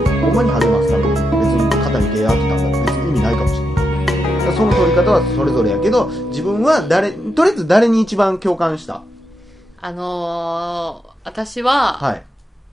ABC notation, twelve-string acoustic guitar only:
X:1
M:4/4
L:1/16
Q:"Swing 16ths" 1/4=94
K:B
V:1 name="Twelve-string acoustic guitar"
[C,G,CEG]6 [G,CEG]4 [G,CEG]2 [G,CEG] [CEG] [G,CEG]2 | [C,F,CFA]6 [F,CFA]4 [F,CFA]2 [F,CFA] [CFA] [F,CFA]2 | [B,,D,F,B,DB]16- | [B,,D,F,B,DB]16 |]